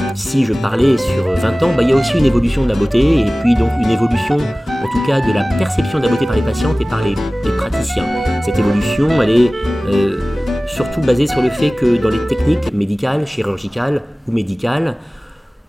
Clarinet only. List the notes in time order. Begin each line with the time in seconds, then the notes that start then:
0.71 B4
0.83 A4
0.98 C5
1.26 E5
1.94 F5
2.09 D5
2.21 C5
2.90 D5
3.00 C#5
3.17 E5
3.45 F#5
4.14 A5
4.30 F#5
4.42 E5
4.68 G5
4.84 B5
5.11 A5
5.40 G5
5.51 E5
5.69 F#5
5.78 G5
7.32 B4
7.45 A4
7.61 C#5
7.74 E5
7.90 F#5
9.10 E5
9.26 D5
9.37 B4
9.52 A4
9.81 G4
9.91 G4
10.10 A4
10.36 B4
10.48 D5
10.76 E5
11.29 F#5
11.47 E5
11.57 C5
11.72 B4
12.01 A4
12.29 B4
12.55 C5